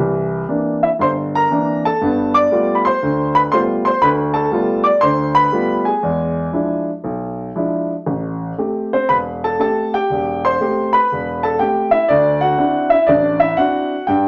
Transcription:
Already playing: C2 E3
0.48 E3 A#3 C4 D4
0.83 E4 E5
0.99 G1 C5 C6
1.35 A#4 A#5
1.51 E3 A#3 C4 D4
1.85 A4 A5
2.01 G2 B3
2.34 D5 D6
2.51 G3 A3 B3 F4
2.75 B5
2.85 C5 C6
3.03 D2
3.35 B4 B5
3.52 G3 A3 B3 F4 C5 C6
3.85 C5 C6
4.02 D2 B4 B5
4.34 A4 A5
4.52 G3 A3 B3 F4
4.84 D5 D6
5.01 D2 C5 C6
5.35 B4 B5
5.52 G3 A3 B3 F4
5.85 G#4 G#5
6.03 E2 G#3
6.53 F3 G#3 D4 E4
7.04 B1
7.56 F3 G#3 D4 E4
8.06 A1
8.58 A3 C4 G4
8.93 C4 C5
9.09 E1 B4 B5
9.44 A4 A5
9.59 A3 C4 G4 A4 A5
9.94 G4 G5
10.10 E1
10.45 C5 C6
10.61 A3 C4 G4
10.93 B4 B5
11.12 E1
11.43 A4 A5
11.59 A3 C4 G4 G5
11.91 E4 E5
12.09 D2 D4 D5
12.41 F#4 F#5
12.58 C4 D4 E4 F#4
12.90 E4 E5
13.07 A1 D4 D5
13.40 E4 E5
13.57 C4 D4 E4 F#4 F#5
14.07 G2 G4 G5

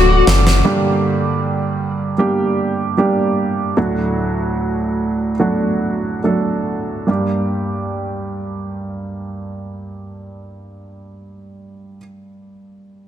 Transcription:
Already playing: D1 A2 F#3 A3 D4 F#4 A4 D5 F#5 D6
0.26 F#1, snare
0.47 snare
0.64 G2 D3 G3 A#3 D4 G4
2.18 G3 A#3 D4 G4
2.97 G3 A#3 D4 G4
3.77 D2 A2 F#3 A3 D4 F#4
5.39 F#3 A3 D4 F#4
6.24 F#3 A3 D4 A4
7.07 G2 G3 A#3 D4
7.11 G4

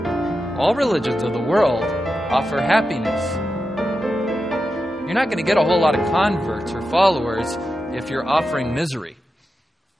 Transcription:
0.05 A#1 D4 F4
0.29 F2
0.55 F3
0.81 A3
1.04 C4 F4 A4
1.33 D4
1.56 A#1 A4 C5
1.81 F2 A#4 D5
2.06 E3 C5 E5
2.30 A3 E5 G5
2.57 D4 D5 F5
2.80 A3
3.05 F1 C5 E5
3.33 C2
3.54 F3
3.77 A3 A#4 D5
4.02 C4 A4 C5
4.27 E4 C5 E5
4.51 C4 A#4 D5
4.76 E4
4.98 C4
5.23 A3
5.46 F3 A4 C5
5.69 C2 F4 A4
5.93 G#1 F4 G#4
6.20 D#2
6.41 F3
6.66 A#3
6.90 C4
7.15 D#4
7.37 C4 F4 A#4
7.63 D#4
7.87 C4
8.12 A#3
8.36 F3 C5 D#5
8.62 D#2

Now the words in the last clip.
All religions of the world offer happiness. You're not going to get a whole lot of converts or followers if you're offering misery.